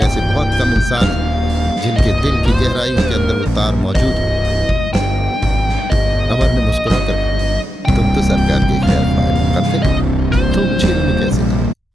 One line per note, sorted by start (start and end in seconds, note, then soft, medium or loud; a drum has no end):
0.01 0.70 C1 loud
0.01 0.97 G5 loud
0.01 kick loud
0.01 open hi-hat medium
0.52 open hi-hat medium
0.76 kick medium
0.98 1.68 D#1 medium
0.98 2.01 F5 loud
0.98 snare loud
0.98 open hi-hat medium
1.50 open hi-hat medium
1.76 snare soft
1.96 2.66 C1 medium
1.96 2.45 D#5 medium
1.96 kick loud
1.96 open hi-hat medium
2.46 3.13 C5 medium
2.46 kick medium
2.46 open hi-hat medium
2.96 3.30 D#1 medium
2.96 snare loud
2.96 open hi-hat medium
3.13 3.41 A#4 medium
3.46 3.80 A#1 medium
3.46 open hi-hat medium
3.95 4.62 C1 loud
3.95 4.90 D#5 loud
3.95 kick loud
3.95 open hi-hat medium
4.45 open hi-hat medium
4.69 kick medium
4.93 5.27 G1 medium
4.93 5.95 G5 loud
4.93 snare loud
4.93 open hi-hat medium
5.42 5.76 G#1 medium
5.42 kick medium
5.42 open hi-hat medium
5.69 snare soft
5.90 6.25 G1 medium
5.90 6.86 D#5 medium
5.90 kick loud
5.90 open hi-hat medium
6.41 6.74 A#1 medium
6.41 kick medium
6.41 open hi-hat medium
6.87 7.57 G1 medium
6.87 7.58 D#5 medium
6.87 snare loud
6.87 open hi-hat medium
7.39 open hi-hat medium
7.85 8.55 C1 medium
7.85 9.83 C2 medium
7.85 8.83 G5 loud
7.85 kick loud
7.85 open hi-hat medium
7.89 9.82 G2 medium
7.89 9.87 C3 medium
8.38 open hi-hat medium
8.62 kick medium
8.83 9.53 D#1 medium
8.83 9.86 F5 medium
8.87 snare loud
8.87 open hi-hat medium
9.36 open hi-hat medium
9.62 snare soft
9.82 10.52 C1 medium
9.82 11.74 C2 medium
9.82 11.74 G2 medium
9.82 9.96 D#5 medium
9.82 kick loud
9.82 open hi-hat medium
9.87 11.74 C3 medium
10.32 11.27 C5 medium
10.32 kick medium
10.32 open hi-hat medium
10.82 11.16 D#1 medium
10.82 snare loud
10.82 open hi-hat medium
11.32 11.65 A#1 medium
11.32 open hi-hat medium